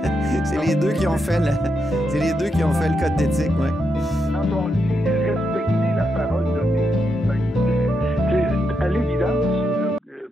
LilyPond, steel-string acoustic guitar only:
\new Staff \with { instrumentName = "Steel-string acoustic guitar" } { \time 4/4 \key e \minor \tempo 4 = 96 <d g d' e' c''>8. <d' e' c''>16 <d g d' e' c''>8 <g d' e' c''>8. <d' e' c''>8 <d' e' c''>16 <d g d' e' c''>8 <g d' e' c''>16 <d' e' c''>16 | <e g d' e' b'>8. <d' e' b'>16 <e g d' e'>8 <g d' e' b'>8. <d' e' b'>8 <d' e' b'>16 <e g d' e' b'>8 <g c' e' a'>16 <g c' e' a'>16 | <a, e g c' e' a'>8. <g c' e' a'>16 <a, e g c' e' a'>8 <g c' e' a'>16 <g c' e' a'>8 <g c' e' a'>8 <g c' e' a'>16 <a, e g c' e' a'>8 <g c' e' a'>16 <g c' e' a'>16 | <b, fis a d' a'>8. <a d' a'>16 <b, fis a d' a'>8 <fis a d' a'>16 <a d' a'>8 <a d' a'>8 <a d' a'>16 <b, fis a d' a'>8 <fis a d' a'>16 <a d' a'>16 | }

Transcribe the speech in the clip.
c'est les deux qui ont fait le, c'est les deux qui ont fait le code d'éthique, ouais. Quand on dit respecter la parole donnée, ben, je veux dire, à l'évidence de,